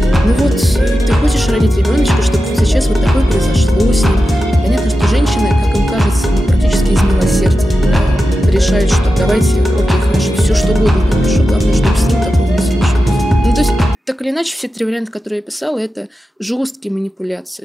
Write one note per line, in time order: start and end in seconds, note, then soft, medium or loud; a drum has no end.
0.00 0.32 D#1 loud
0.00 2.54 C#3 medium
0.00 0.60 F#3 medium
0.00 0.61 F#3 medium
0.00 2.54 A#3 medium
0.00 0.60 C#4 medium
0.00 0.61 D#4 medium
0.00 0.13 D#4 medium
0.00 0.60 F4 loud
0.00 0.39 C#5 medium
0.00 cross-stick medium
0.00 closed hi-hat medium
0.00 cabasa medium
0.14 kick loud
0.14 clap loud
0.14 closed hi-hat soft
0.14 cabasa loud
0.27 cabasa medium
0.38 0.54 A#1 loud
0.38 0.50 D#4 medium
0.38 cross-stick medium
0.38 open hi-hat medium
0.38 cabasa medium
0.51 0.57 A#4 loud
0.51 closed hi-hat medium
0.51 cabasa medium
0.63 1.54 F#1 loud
0.63 0.97 G#3 loud
0.63 2.56 G#3 medium
0.63 0.97 A#3 medium
0.63 0.97 F#4 loud
0.63 2.56 F#4 medium
0.63 kick loud
0.63 closed hi-hat medium
0.63 cabasa medium
0.75 0.86 C#5 medium
0.75 0.93 C#5 loud
0.75 cross-stick medium
0.75 cabasa medium
0.87 0.99 C#5 medium
0.87 open hi-hat medium
0.87 cabasa soft
1.00 2.55 G#3 medium
1.00 2.55 A#3 medium
1.00 2.55 G#4 medium
1.00 1.10 A#4 medium
1.00 closed hi-hat medium
1.00 cabasa medium
1.12 kick loud
1.12 cross-stick medium
1.12 clap loud
1.12 closed hi-hat soft
1.12 cabasa soft
1.24 1.35 F#5 loud
1.24 cabasa medium
1.36 1.44 A#4 medium
1.36 mid tom medium
1.36 open hi-hat medium
1.36 cabasa medium
1.49 1.59 F#4 medium
1.49 1.56 A#4 medium
1.49 cross-stick medium
1.49 closed hi-hat medium
1.49 cabasa medium
1.60 1.99 C#2 loud
1.60 1.67 F#4 medium
1.60 kick loud
1.60 closed hi-hat soft
1.60 mid tom loud
1.60 cabasa medium
1.73 cabasa medium
1.85 1.96 F#4 medium
1.85 cross-stick medium
1.85 open hi-hat loud
1.85 cabasa medium
1.98 2.05 F#1 loud
1.98 2.04 C#5 loud
1.98 closed hi-hat medium
1.98 cabasa medium
2.09 kick loud
2.09 clap loud
2.09 closed hi-hat soft
2.09 cabasa medium
2.22 2.32 C#5 medium
2.22 cross-stick medium
2.22 cabasa soft
2.34 2.42 C#2 loud
2.34 2.45 C#5 medium
2.34 open hi-hat medium
2.34 cabasa medium
2.46 2.57 A#4 medium
2.46 closed hi-hat medium
2.46 cabasa medium
2.58 3.57 F1 loud
2.58 4.51 D#3 medium
2.58 4.51 A3 medium
2.58 2.92 A3 loud
2.58 4.51 C4 medium
2.58 2.92 D#4 medium
2.58 6.44 F4 medium
2.58 2.92 G4 loud
2.58 2.70 A4 loud
2.58 kick loud
2.58 cross-stick loud
2.58 closed hi-hat soft
2.58 cabasa medium
2.71 2.88 D#5 loud
2.71 2.81 F5 loud
2.71 cabasa medium
2.82 open hi-hat medium
2.82 cabasa soft
2.95 4.50 A3 medium
2.95 4.50 D#4 medium
2.95 3.05 F4 medium
2.95 4.50 G4 loud
2.95 cross-stick medium
2.95 closed hi-hat medium
2.95 cabasa medium
3.07 3.14 F4 medium
3.07 kick loud
3.07 clap loud
3.07 closed hi-hat soft
3.07 cabasa soft
3.20 cabasa medium
3.31 3.43 F4 medium
3.31 3.49 C5 medium
3.31 cross-stick medium
3.31 mid tom medium
3.31 open hi-hat medium
3.31 cabasa medium
3.44 3.50 C5 loud
3.44 closed hi-hat medium
3.44 cabasa medium
3.56 3.71 D#1 loud
3.56 kick loud
3.56 closed hi-hat soft
3.56 mid tom medium
3.56 cabasa soft
3.68 3.79 C5 medium
3.68 cross-stick medium
3.68 cabasa medium
3.80 4.22 F1 loud
3.80 3.91 C5 medium
3.80 open hi-hat loud
3.80 cabasa medium
3.93 4.03 A4 medium
3.93 closed hi-hat medium
3.93 cabasa soft
4.04 4.16 A4 loud
4.04 kick loud
4.04 cross-stick medium
4.04 clap loud
4.04 closed hi-hat soft
4.04 cabasa medium
4.17 4.28 F5 loud
4.17 cabasa medium
4.29 4.45 C2 loud
4.29 4.58 F5 medium
4.29 open hi-hat medium
4.29 cabasa loud
4.41 4.53 F4 medium
4.41 cross-stick medium
4.41 closed hi-hat medium
4.41 cabasa medium
4.53 5.52 A#1 loud
4.53 6.46 C#3 medium
4.53 6.46 G#3 medium
4.53 4.87 G#3 medium
4.53 10.34 A#3 medium
4.53 4.60 A#3 medium
4.53 4.87 C#4 medium
4.53 4.87 F4 loud
4.53 kick loud
4.53 closed hi-hat soft
4.53 cabasa medium
4.66 4.83 D#5 loud
4.66 cabasa medium
4.78 4.89 A#3 medium
4.78 cross-stick medium
4.78 open hi-hat medium
4.78 cabasa soft
4.90 6.46 G#3 medium
4.90 6.46 C#4 medium
4.90 4.97 F4 loud
4.90 6.46 G#4 medium
4.90 closed hi-hat medium
4.90 cabasa medium
5.02 kick loud
5.02 clap medium
5.02 closed hi-hat soft
5.02 cabasa soft
5.15 5.25 F4 medium
5.15 cross-stick medium
5.15 cabasa medium
5.26 5.38 F4 medium
5.26 5.95 G#5 loud
5.26 clap soft
5.26 mid tom medium
5.26 open hi-hat medium
5.26 cabasa medium
5.39 5.50 D#4 medium
5.39 closed hi-hat medium
5.39 cabasa medium
5.51 5.67 C#2 medium
5.51 5.63 C#4 loud
5.51 kick loud
5.51 cross-stick loud
5.51 closed hi-hat soft
5.51 mid tom medium
5.51 cabasa medium
5.63 5.74 A#4 loud
5.63 cabasa medium
5.75 5.83 F1 loud
5.75 open hi-hat loud
5.75 cabasa medium
5.88 5.98 A#3 medium
5.88 cross-stick medium
5.88 closed hi-hat medium
5.88 cabasa medium
5.99 6.06 A#3 medium
5.99 kick loud
5.99 clap loud
5.99 open hi-hat medium
5.99 cabasa medium
6.12 cabasa medium
6.24 6.40 F1 medium
6.24 6.35 A#3 medium
6.24 cross-stick loud
6.24 open hi-hat loud
6.24 cabasa medium
6.36 6.43 F4 loud
6.36 closed hi-hat medium
6.36 cabasa medium
6.48 7.47 D#1 loud
6.48 10.34 C#3 medium
6.48 8.41 F#3 medium
6.48 6.82 F#3 medium
6.48 6.82 C#4 medium
6.48 8.41 D#4 loud
6.48 6.55 D#4 medium
6.48 6.82 F4 loud
6.48 kick loud
6.48 closed hi-hat soft
6.48 cabasa loud
6.61 6.78 D#5 loud
6.61 cabasa medium
6.73 6.84 D#4 medium
6.73 cross-stick loud
6.73 open hi-hat medium
6.73 high conga loud
6.73 cabasa medium
6.85 8.41 F#3 medium
6.85 8.41 C#4 medium
6.85 8.41 F4 medium
6.85 6.92 A#4 loud
6.85 closed hi-hat medium
6.85 cabasa medium
6.97 kick loud
6.97 clap loud
6.97 closed hi-hat soft
6.97 cabasa medium
7.10 7.20 A#4 medium
7.10 cross-stick medium
7.10 cabasa medium
7.21 7.33 A#4 medium
7.21 7.39 C#5 medium
7.21 mid tom medium
7.21 open hi-hat medium
7.21 high conga medium
7.21 low conga loud
7.21 cabasa medium
7.34 7.45 G#4 medium
7.34 closed hi-hat medium
7.34 cabasa medium
7.46 7.62 C#2 loud
7.46 7.58 F#4 loud
7.46 kick loud
7.46 cross-stick loud
7.46 closed hi-hat soft
7.46 mid tom medium
7.46 cabasa medium
7.59 7.69 D#5 loud
7.59 cabasa loud
7.70 8.12 D#1 medium
7.70 open hi-hat loud
7.70 cabasa medium
7.83 7.93 D#4 medium
7.83 8.19 C#5 medium
7.83 cross-stick medium
7.83 closed hi-hat medium
7.83 high conga medium
7.83 low conga medium
7.83 cabasa medium
7.94 8.01 D#4 medium
7.94 kick loud
7.94 clap loud
7.94 closed hi-hat soft
7.94 cabasa loud
8.07 low conga loud
8.07 cabasa medium
8.19 8.35 A#1 loud
8.19 8.30 D#4 medium
8.19 cross-stick loud
8.19 open hi-hat loud
8.19 cabasa medium
8.32 8.38 A#4 loud
8.32 closed hi-hat medium
8.32 cabasa medium
8.43 9.34 F#1 loud
8.43 8.77 G#3 medium
8.43 10.37 G#3 medium
8.43 8.77 A#3 medium
8.43 8.77 F#4 loud
8.43 10.37 F#4 medium
8.43 kick loud
8.43 closed hi-hat soft
8.43 cabasa loud
8.56 8.73 C#5 loud
8.56 8.67 C#5 medium
8.56 cross-stick medium
8.56 cabasa medium
8.68 8.79 C#5 medium
8.68 open hi-hat medium
8.68 high conga loud
8.68 cabasa medium
8.80 10.36 G#3 medium
8.80 10.36 A#3 medium
8.80 10.36 G#4 medium
8.80 8.91 A#4 medium
8.80 closed hi-hat medium
8.80 cabasa medium
8.92 9.04 A#4 loud
8.92 kick loud
8.92 cross-stick loud
8.92 clap loud
8.92 closed hi-hat soft
8.92 cabasa medium
9.05 9.15 F#5 medium
9.05 cabasa medium
9.16 9.25 A#4 medium
9.16 mid tom medium
9.16 open hi-hat medium
9.16 high conga medium
9.16 low conga loud
9.16 cabasa loud
9.29 9.40 F#4 medium
9.29 9.37 A#4 medium
9.29 cross-stick medium
9.29 closed hi-hat medium
9.29 cabasa medium
9.41 9.80 C#2 medium
9.41 kick loud
9.41 closed hi-hat soft
9.41 mid tom medium
9.41 cabasa medium
9.54 cabasa loud
9.65 9.77 F#4 medium
9.65 cross-stick loud
9.65 open hi-hat loud
9.65 cabasa medium
9.78 9.85 F#1 loud
9.78 9.84 C#5 loud
9.78 closed hi-hat medium
9.78 cabasa medium
9.90 kick loud
9.90 clap loud
9.90 closed hi-hat soft
9.90 cabasa loud
10.02 10.13 C#5 medium
10.02 cross-stick medium
10.02 cabasa medium
10.14 10.22 C#2 loud
10.14 10.26 C#5 medium
10.14 open hi-hat medium
10.14 high conga loud
10.14 low conga medium
10.14 cabasa loud
10.27 10.38 A#4 medium
10.27 closed hi-hat medium
10.27 cabasa medium
10.38 11.38 F1 loud
10.38 12.32 D#3 medium
10.38 10.73 A3 loud
10.38 12.32 A3 medium
10.38 12.32 C4 medium
10.38 10.73 D#4 medium
10.38 12.32 F4 medium
10.38 10.73 G4 loud
10.38 10.51 A4 loud
10.38 kick loud
10.38 cross-stick loud
10.38 closed hi-hat soft
10.38 cabasa loud
10.51 10.68 D#5 loud
10.51 10.62 F5 loud
10.51 cabasa medium
10.63 open hi-hat medium
10.63 high conga loud
10.63 cabasa medium
10.75 12.31 A3 loud
10.75 12.31 D#4 medium
10.75 10.86 F4 medium
10.75 12.31 G4 loud
10.75 cross-stick medium
10.75 closed hi-hat medium
10.75 cabasa medium
10.87 10.94 F4 medium
10.87 kick loud
10.87 clap loud
10.87 closed hi-hat soft
10.87 cabasa medium
11.00 cabasa medium
11.11 11.23 F4 medium
11.11 11.29 C5 medium
11.11 cross-stick loud
11.11 mid tom medium
11.11 open hi-hat medium
11.11 high conga loud
11.11 low conga loud
11.11 cabasa loud
11.24 11.31 C5 loud
11.24 closed hi-hat medium
11.24 cabasa medium
11.36 11.52 D#1 loud
11.36 kick loud
11.36 closed hi-hat soft
11.36 mid tom loud
11.36 cabasa medium
11.49 11.59 C5 medium
11.49 cross-stick medium
11.49 cabasa loud
11.60 12.02 F1 loud
11.60 11.72 C5 medium
11.60 open hi-hat loud
11.60 cabasa medium
11.73 11.84 A4 medium
11.73 closed hi-hat medium
11.73 high conga medium
11.73 low conga loud
11.73 cabasa medium
11.85 11.97 A4 loud
11.85 kick loud
11.85 cross-stick loud
11.85 clap loud
11.85 closed hi-hat soft
11.85 cabasa loud
11.97 12.08 F5 loud
11.97 low conga loud
11.97 cabasa medium
12.09 12.25 C2 loud
12.09 12.39 F5 loud
12.09 open hi-hat medium
12.09 cabasa loud
12.22 12.33 F4 medium
12.22 cross-stick medium
12.22 closed hi-hat medium
12.22 cabasa medium
12.33 13.24 A#1 loud
12.33 13.95 C#3 medium
12.33 13.95 G#3 medium
12.33 12.68 G#3 loud
12.33 12.40 A#3 medium
12.33 13.95 A#3 medium
12.33 12.68 C#4 medium
12.33 13.95 F4 medium
12.33 12.68 F4 loud
12.33 kick loud
12.33 closed hi-hat soft
12.33 cabasa loud
12.46 12.63 D#5 loud
12.46 cabasa medium
12.58 12.69 A#3 medium
12.58 cross-stick medium
12.58 open hi-hat medium
12.58 high conga loud
12.58 cabasa medium
12.71 13.95 G#3 medium
12.71 13.95 C#4 medium
12.71 12.77 F4 loud
12.71 13.95 G#4 medium
12.71 closed hi-hat medium
12.71 cabasa medium
12.82 kick loud
12.82 clap loud
12.82 closed hi-hat soft
12.82 cabasa medium
12.95 13.06 F4 medium
12.95 cross-stick medium
12.95 cabasa medium
13.06 13.18 F4 medium
13.06 13.75 G#5 loud
13.06 mid tom medium
13.06 open hi-hat medium
13.06 high conga medium
13.06 low conga loud
13.06 cabasa loud
13.19 13.30 D#4 medium
13.19 closed hi-hat medium
13.19 cabasa loud
13.31 13.70 F1 loud
13.31 13.43 C#4 loud
13.31 kick loud
13.31 cross-stick medium
13.31 closed hi-hat soft
13.31 mid tom loud
13.31 cabasa medium
13.44 13.54 A#4 loud
13.44 cabasa loud
13.56 open hi-hat medium
13.56 cabasa medium
13.68 13.76 A#1 loud
13.68 13.79 A#4 medium
13.68 cross-stick medium
13.68 closed hi-hat medium
13.68 cabasa medium
13.80 13.87 G#3 medium
13.80 kick loud
13.80 clap loud
13.80 closed hi-hat soft
13.80 cabasa loud